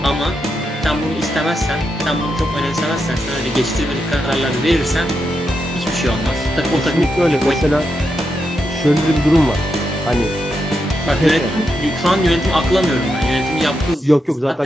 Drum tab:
CC |--------|--------|x-------|--------|
HH |o-o-o-o-|o-o-o-o-|--o-o-o-|oooooooo|
SD |--o---o-|--o---oo|--o---oo|--o---o-|
BD |oo--o---|oo--o---|o--o-o--|oo--o--o|

CC |--------|--------|--------|x-------|
HH |oooooooo|oooooooo|oooooo--|-ooooooo|
SD |--o---o-|--o---o-|-oo---oo|-oo---o-|
BD |oo--o--o|-o--o--o|oo--o---|oo--o--o|

CC |--------|
HH |oooooooo|
SD |-oo---o-|
BD |oo--o--o|